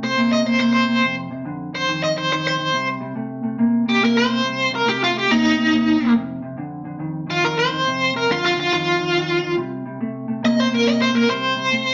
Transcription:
0.02 0.15 C3 medium
0.02 0.15 A3 medium
0.02 0.31 C5 medium
0.17 0.42 C3 medium
0.17 0.42 A#3 loud
0.33 0.46 D#5 medium
0.44 0.58 C3 medium
0.44 0.58 A#3 medium
0.44 0.59 C5 medium
0.60 0.84 C3 medium
0.60 0.84 A#3 loud
0.60 0.72 C5 medium
0.73 1.14 C5 medium
0.87 1.00 C3 medium
0.87 1.01 A#3 medium
1.03 1.27 F2 medium
1.03 1.27 C3 medium
1.30 1.43 F2 medium
1.30 1.43 C3 medium
1.45 1.69 F2 medium
1.45 1.70 D3 medium
1.73 1.86 F2 medium
1.73 1.86 D3 medium
1.73 2.01 C5 medium
1.88 2.12 F2 medium
1.88 2.13 D#3 medium
2.04 2.16 D#5 medium
2.16 2.29 F2 medium
2.16 2.29 D#3 medium
2.16 2.30 C5 medium
2.31 2.55 F2 medium
2.31 2.56 D#3 loud
2.31 2.45 C5 medium
2.47 2.87 C5 medium
2.58 2.71 F2 medium
2.58 2.72 D#3 medium
2.73 2.97 C3 medium
2.73 2.98 G3 medium
3.00 3.14 C3 medium
3.00 3.14 G3 medium
3.15 3.40 C3 medium
3.15 3.40 A3 medium
3.43 3.56 C3 medium
3.43 3.57 A3 medium
3.58 3.83 C3 medium
3.58 3.83 A#3 loud
3.85 3.99 C3 medium
3.85 3.99 A#3 medium
3.85 4.01 G4 medium
4.00 4.25 C3 medium
4.00 4.26 A#3 loud
4.04 4.16 A#4 medium
4.17 4.71 C5 loud
4.28 4.41 C3 medium
4.28 4.42 A#3 medium
4.43 4.68 C3 medium
4.43 4.68 G3 medium
4.71 4.84 C3 medium
4.71 4.85 G3 medium
4.71 4.87 A#4 medium
4.85 5.10 C3 medium
4.85 5.11 A3 medium
4.85 5.01 G4 medium
5.04 5.16 F4 medium
5.13 5.27 C3 medium
5.13 5.27 A3 medium
5.18 5.30 G4 medium
5.29 5.54 C3 medium
5.29 5.54 A#3 medium
5.29 6.13 D#4 medium
5.56 5.70 C3 medium
5.56 5.70 A#3 medium
5.71 5.96 C3 medium
5.71 5.96 A#3 medium
5.99 6.13 C3 medium
5.99 6.13 A#3 medium
6.15 6.39 F2 medium
6.15 6.40 C3 medium
6.42 6.55 F2 medium
6.42 6.56 C3 medium
6.57 6.82 F2 medium
6.57 6.82 D3 medium
6.84 6.98 F2 medium
6.84 6.98 D3 medium
6.99 7.24 F2 medium
6.99 7.24 D#3 medium
7.27 7.40 F2 medium
7.27 7.41 D#3 medium
7.27 7.43 F4 medium
7.42 7.67 F2 medium
7.42 7.67 D#3 medium
7.42 7.57 A#4 medium
7.59 8.13 C5 medium
7.71 7.84 F2 medium
7.71 7.84 D#3 medium
7.86 8.10 F2 medium
7.86 8.11 C3 medium
8.14 8.27 F2 medium
8.14 8.27 C3 medium
8.14 8.29 A#4 medium
8.28 8.53 F2 medium
8.28 8.54 D3 medium
8.28 8.44 F4 medium
8.46 8.58 F4 medium
8.56 8.69 F2 medium
8.56 8.70 D3 medium
8.56 8.72 F4 medium
8.72 8.96 F2 medium
8.72 8.96 D#3 medium
8.72 9.55 F4 loud
8.98 9.12 F2 medium
8.98 9.12 D#3 medium
9.14 9.39 F2 medium
9.14 9.39 D#3 medium
9.42 9.55 F2 medium
9.42 9.56 D#3 medium
9.57 9.82 C3 medium
9.57 9.82 G3 medium
9.86 9.98 C3 medium
9.86 9.99 G3 medium
10.00 10.25 C3 medium
10.00 10.25 A3 medium
10.28 10.41 C3 medium
10.28 10.41 A3 medium
10.43 10.67 C3 medium
10.43 10.67 A#3 loud
10.43 10.60 D#5 loud
10.60 10.72 C5 medium
10.69 10.83 C3 medium
10.69 10.83 A#3 medium
10.74 10.86 A#4 medium
10.85 11.10 C3 medium
10.85 11.10 A#3 medium
10.85 11.00 D#5 medium
11.02 11.14 C5 medium
11.12 11.26 C3 medium
11.12 11.26 A#3 medium
11.12 11.28 A#4 medium
11.28 11.53 C3 medium
11.28 11.53 G3 medium
11.28 11.94 C5 loud
11.56 11.69 C3 medium
11.56 11.70 G3 medium
11.71 11.94 C3 medium
11.71 11.94 A3 medium

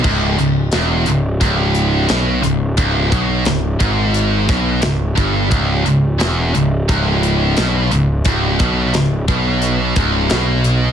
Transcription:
0.04 0.37 C#1 medium
0.04 0.37 C#2 loud
0.04 kick loud
0.04 crash medium
0.38 0.70 C#1 medium
0.38 0.66 C#2 medium
0.38 closed hi-hat medium
0.72 1.05 E1 medium
0.72 1.07 E2 medium
0.72 snare loud
0.72 closed hi-hat medium
1.06 1.39 C#1 medium
1.06 1.35 C#2 medium
1.06 closed hi-hat medium
1.41 2.06 C#1 medium
1.41 2.08 C#2 medium
1.41 kick loud
1.41 closed hi-hat medium
1.75 closed hi-hat medium
2.08 2.42 B1 medium
2.08 2.42 B2 loud
2.08 snare loud
2.08 closed hi-hat medium
2.43 2.76 C#1 medium
2.43 2.71 C#2 medium
2.43 closed hi-hat medium
2.77 3.10 C#1 medium
2.77 3.11 C#2 medium
2.77 kick loud
2.77 closed hi-hat medium
3.11 3.44 B1 medium
3.11 3.45 B2 medium
3.11 kick medium
3.11 closed hi-hat medium
3.45 3.78 C#1 medium
3.45 3.74 C#2 medium
3.45 snare medium
3.45 closed hi-hat medium
3.80 4.45 G#1 medium
3.80 4.48 G#2 medium
3.80 kick loud
3.80 closed hi-hat medium
4.14 closed hi-hat medium
4.49 4.81 B1 medium
4.49 4.82 B2 loud
4.49 kick medium
4.49 snare soft
4.49 closed hi-hat medium
4.82 5.15 C#1 medium
4.82 5.10 C#2 medium
4.82 snare loud
4.82 closed hi-hat medium
5.16 5.50 G1 medium
5.16 5.50 G2 loud
5.16 kick loud
5.16 closed hi-hat medium
5.50 5.84 C#1 medium
5.50 5.84 C#2 loud
5.50 kick medium
5.50 closed hi-hat medium
5.85 6.17 C#1 medium
5.85 6.13 C#2 medium
5.85 closed hi-hat medium
6.19 6.53 E1 medium
6.19 6.53 E2 medium
6.19 snare loud
6.19 closed hi-hat medium
6.54 6.87 C#1 medium
6.54 6.82 C#2 medium
6.54 closed hi-hat medium
6.89 7.53 C#1 medium
6.89 7.56 C#2 medium
6.89 kick loud
6.89 closed hi-hat medium
7.23 closed hi-hat medium
7.57 7.89 B1 medium
7.57 7.91 B2 medium
7.57 snare loud
7.57 closed hi-hat medium
7.91 8.24 C#1 medium
7.91 8.19 C#2 medium
7.91 closed hi-hat medium
8.25 8.58 C#1 medium
8.25 8.59 C#2 loud
8.25 kick loud
8.25 closed hi-hat medium
8.59 8.92 B1 medium
8.59 8.93 B2 medium
8.59 kick medium
8.59 closed hi-hat medium
8.94 9.26 C#1 medium
8.94 9.21 C#2 medium
8.94 snare medium
8.94 closed hi-hat medium
9.28 9.92 B1 medium
9.28 9.95 B2 medium
9.28 kick loud
9.28 closed hi-hat medium
9.62 closed hi-hat medium
9.96 10.28 C#1 medium
9.96 10.30 C#2 medium
9.96 kick medium
9.96 closed hi-hat medium
10.30 10.92 B1 medium
10.30 10.92 B2 medium
10.30 snare loud
10.30 closed hi-hat medium
10.64 closed hi-hat medium

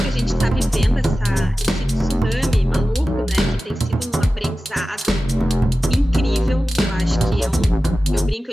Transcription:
0.00 0.50 E1 loud
0.19 closed hi-hat medium
0.30 high conga medium
0.40 closed hi-hat medium
0.40 low conga medium
0.51 0.82 F1 medium
0.51 low conga medium
0.62 closed hi-hat medium
0.62 shaker medium
0.73 high conga medium
0.73 shaker medium
0.83 1.14 E1 loud
0.83 kick loud
0.83 closed hi-hat medium
1.04 closed hi-hat medium
1.04 high conga loud
1.16 1.67 D1 medium
1.25 closed hi-hat medium
1.36 high conga medium
1.36 shaker medium
1.58 closed hi-hat medium
1.58 shaker medium
1.61 closed hi-hat medium
1.65 snare loud
1.65 closed hi-hat medium
1.68 2.52 F1 medium
1.68 closed hi-hat medium
1.68 high conga medium
1.89 closed hi-hat medium
1.89 shaker medium
2.00 high conga medium
2.10 closed hi-hat medium
2.22 low conga loud
2.32 closed hi-hat medium
2.43 high conga loud
2.43 shaker medium
2.53 2.94 E1 loud
2.53 kick loud
2.53 closed hi-hat medium
2.74 closed hi-hat medium
2.74 high conga loud
2.96 3.37 B1 medium
2.96 closed hi-hat medium
3.07 high conga medium
3.28 closed hi-hat soft
3.31 closed hi-hat medium
3.35 snare loud
3.35 closed hi-hat medium
3.35 high conga medium
3.38 3.58 E1 medium
3.38 closed hi-hat medium
3.59 closed hi-hat medium
3.70 high conga medium
3.81 closed hi-hat medium
3.81 low conga medium
3.93 low conga medium
4.02 closed hi-hat medium
4.02 shaker medium
4.13 high conga loud
4.13 shaker medium
4.23 kick loud
4.23 closed hi-hat medium
4.44 closed hi-hat medium
4.44 high conga medium
4.66 closed hi-hat medium
4.76 high conga medium
4.76 shaker medium
4.98 closed hi-hat soft
4.98 shaker medium
5.01 closed hi-hat medium
5.05 5.92 F1 loud
5.05 snare loud
5.05 closed hi-hat medium
5.05 high conga medium
5.08 closed hi-hat medium
5.29 closed hi-hat medium
5.29 shaker medium
5.40 high conga medium
5.51 closed hi-hat medium
5.62 low conga medium
5.72 closed hi-hat medium
5.83 high conga loud
5.83 shaker medium
5.93 7.31 A1 loud
5.93 kick loud
5.93 closed hi-hat medium
6.15 closed hi-hat soft
6.15 high conga medium
6.36 closed hi-hat medium
6.48 high conga medium
6.68 closed hi-hat soft
6.71 closed hi-hat medium
6.75 snare loud
6.75 closed hi-hat medium
6.78 closed hi-hat medium
6.78 high conga medium
7.00 closed hi-hat soft
7.11 high conga medium
7.21 closed hi-hat medium
7.21 low conga medium
7.32 7.62 B1 medium
7.32 low conga medium
7.42 closed hi-hat medium
7.42 shaker medium
7.53 high conga medium
7.53 shaker medium
7.64 7.95 A1 loud
7.64 kick loud
7.64 closed hi-hat medium
7.84 closed hi-hat soft
7.84 high conga medium
7.96 8.34 G1 medium
8.06 closed hi-hat medium
8.17 high conga medium
8.17 shaker medium

